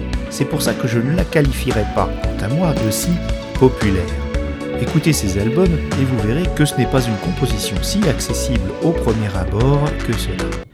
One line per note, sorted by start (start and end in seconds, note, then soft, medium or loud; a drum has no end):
0.00 0.24 B1 medium
0.00 6.41 A3 medium
0.00 2.22 B3 medium
0.00 0.29 D4 medium
0.00 2.22 D4 medium
0.00 0.29 F#4 medium
0.00 0.29 A4 medium
0.00 0.15 B4 medium
0.00 0.29 B4 medium
0.13 0.24 B3 loud
0.13 0.94 C#5 loud
0.13 kick loud
0.13 closed hi-hat medium
0.27 0.37 D4 medium
0.39 0.47 D4 medium
0.39 0.47 F#4 medium
0.39 0.47 A4 medium
0.39 0.47 B4 medium
0.39 closed hi-hat medium
0.53 0.71 B1 loud
0.53 1.08 D4 medium
0.53 1.08 F#4 medium
0.53 1.08 A4 medium
0.53 0.64 A4 medium
0.53 1.08 B4 medium
0.66 snare loud
0.66 closed hi-hat medium
0.79 0.90 B3 medium
0.92 1.20 B1 loud
0.92 1.03 D4 medium
0.92 1.45 B4 medium
0.92 closed hi-hat medium
1.05 1.16 F#4 medium
1.18 kick medium
1.18 closed hi-hat medium
1.32 1.43 B4 medium
1.45 1.63 B1 loud
1.45 kick medium
1.45 closed hi-hat medium
1.71 1.90 B1 medium
1.71 1.99 F#5 loud
1.71 snare loud
1.71 clap loud
1.71 closed hi-hat medium
1.98 2.16 G#1 medium
1.98 2.11 D4 medium
1.98 2.11 F#4 medium
1.98 2.11 A4 medium
1.98 2.09 B4 medium
1.98 2.11 B4 medium
1.98 2.52 E5 loud
1.98 closed hi-hat medium
2.24 2.42 A1 loud
2.24 2.35 A3 medium
2.24 2.38 C#4 medium
2.24 2.38 E4 medium
2.24 4.32 E4 medium
2.24 2.38 A4 medium
2.24 2.38 C#5 medium
2.24 8.25 C#5 medium
2.24 kick loud
2.24 closed hi-hat medium
2.37 2.48 C#4 medium
2.50 2.57 C#4 medium
2.50 2.57 E4 medium
2.50 2.57 A4 medium
2.50 2.57 C#5 medium
2.50 2.76 C#5 loud
2.50 closed hi-hat medium
2.63 2.82 A1 loud
2.63 3.18 C#4 medium
2.63 3.18 E4 medium
2.63 3.18 A4 medium
2.63 2.74 A4 medium
2.63 3.18 C#5 medium
2.76 3.05 C#5 loud
2.76 snare loud
2.76 closed hi-hat medium
2.90 3.01 A3 medium
3.03 3.30 A1 medium
3.03 3.14 C#4 medium
3.03 3.31 E5 loud
3.03 closed hi-hat medium
3.16 3.27 E4 medium
3.29 3.55 C#5 loud
3.29 kick medium
3.29 closed hi-hat medium
3.42 3.53 A5 medium
3.55 3.74 A1 loud
3.55 3.84 B4 medium
3.55 kick medium
3.55 closed hi-hat medium
3.82 4.00 C#2 medium
3.82 4.10 A4 medium
3.82 snare loud
3.82 clap loud
3.82 closed hi-hat medium
4.08 4.27 C#2 medium
4.08 4.36 B4 loud
4.08 4.19 A5 medium
4.08 closed hi-hat medium
4.34 4.53 D2 loud
4.34 6.43 D3 medium
4.34 4.45 A3 loud
4.34 4.48 D4 medium
4.34 4.48 F#4 medium
4.34 6.43 F#4 medium
4.34 4.48 A4 medium
4.34 4.48 C#5 medium
4.34 4.63 C#5 loud
4.34 kick loud
4.34 closed hi-hat medium
4.48 4.58 C#4 medium
4.61 4.68 D4 medium
4.61 4.68 F#4 medium
4.61 4.68 A4 medium
4.61 4.89 B4 loud
4.61 4.68 C#5 medium
4.61 closed hi-hat medium
4.74 4.92 D2 loud
4.74 5.29 D4 medium
4.74 5.29 F#4 medium
4.74 4.85 F#4 medium
4.74 5.29 A4 medium
4.74 5.29 C#5 medium
4.87 5.94 A4 loud
4.87 snare loud
4.87 closed hi-hat medium
5.00 5.11 A3 medium
5.13 5.41 D2 loud
5.13 5.24 C#4 medium
5.13 closed hi-hat medium
5.26 5.37 D4 medium
5.40 closed hi-hat medium
5.53 5.64 A4 medium
5.66 5.84 D2 loud
5.66 kick medium
5.66 closed hi-hat medium
5.92 6.11 F#2 loud
5.92 6.20 C#5 loud
5.92 snare loud
5.92 clap loud
5.92 closed hi-hat medium
6.19 6.37 E1 medium
6.19 6.32 D4 medium
6.19 6.32 F#4 medium
6.19 6.30 A4 medium
6.19 6.32 A4 medium
6.19 6.32 C#5 medium
6.19 6.71 F#5 loud
6.19 closed hi-hat medium
6.45 6.63 F#1 loud
6.45 8.27 F#3 medium
6.45 6.56 A3 medium
6.45 8.27 A3 medium
6.45 6.59 F#4 medium
6.45 6.59 G#4 medium
6.45 6.59 A4 medium
6.45 6.59 C#5 medium
6.45 8.27 G#5 medium
6.45 kick loud
6.45 closed hi-hat medium
6.58 6.69 C#4 medium
6.71 6.78 F#4 medium
6.71 6.78 G#4 medium
6.71 6.78 A4 medium
6.71 6.78 C#5 medium
6.71 7.46 F#5 loud
6.71 closed hi-hat medium
6.84 7.03 F#1 loud
6.84 7.39 F#4 medium
6.84 6.95 G#4 medium
6.84 7.39 G#4 medium
6.84 7.39 A4 medium
6.84 7.39 C#5 medium
6.98 snare loud
6.98 closed hi-hat medium
7.11 7.22 A3 medium
7.24 7.51 F#1 loud
7.24 7.35 C#4 medium
7.24 closed hi-hat medium
7.37 7.48 F#4 medium
7.50 7.99 C#5 loud
7.50 kick loud
7.50 closed hi-hat medium
7.63 7.74 A4 medium
7.76 7.95 F#1 loud
7.76 kick medium
7.76 closed hi-hat medium
8.03 8.21 A1 loud
8.03 8.57 C#5 medium
8.03 snare loud
8.03 clap loud
8.03 closed hi-hat medium
8.29 8.66 B1 loud
8.29 9.59 A3 medium
8.29 9.59 B3 medium
8.29 8.71 D4 medium
8.29 9.59 D4 medium
8.29 8.71 F#4 medium
8.29 8.71 A4 medium
8.29 8.40 B4 medium
8.29 8.71 B4 medium
8.29 closed hi-hat medium
8.55 8.66 B3 medium
8.55 9.36 B4 loud
8.55 kick loud
8.55 closed hi-hat medium
8.69 8.80 D4 medium
8.82 8.89 D4 medium
8.82 8.89 F#4 medium
8.82 8.89 A4 medium
8.82 8.89 B4 medium
8.82 closed hi-hat medium
8.95 9.13 B1 loud
8.95 9.50 D4 medium
8.95 9.50 F#4 medium
8.95 9.50 A4 medium
8.95 9.06 A4 medium
8.95 9.50 B4 medium
9.08 snare loud
9.08 closed hi-hat medium
9.21 9.32 B3 medium
9.34 9.53 B1 loud
9.34 9.45 D4 medium
9.34 9.87 C#5 medium
9.34 closed hi-hat medium
9.48 9.58 F#4 medium
9.61 9.79 F#1 loud
9.61 10.63 F#3 medium
9.61 10.63 C#4 medium
9.61 10.63 E4 medium
9.61 10.24 E4 medium
9.61 10.24 F#4 medium
9.61 10.63 A4 medium
9.61 10.24 A4 medium
9.61 10.24 C#5 medium
9.61 kick medium
9.61 clap medium
9.74 9.85 C#5 medium
9.87 10.05 F#1 loud
9.87 clap medium
10.00 clap medium
10.13 10.32 A1 loud
10.13 clap medium
10.40 10.58 G#1 loud
10.40 10.53 E4 medium
10.40 10.53 F#4 medium
10.40 10.53 A4 medium
10.40 10.53 B4 loud
10.40 10.51 C#5 medium
10.40 clap loud
10.53 clap medium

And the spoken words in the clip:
C'est pour ça que je ne la qualifierais pas, quant à moi, de si populaire. Écoutez ces albums et vous verrez que ce n'est pas une composition si accessible au premier abord que cela.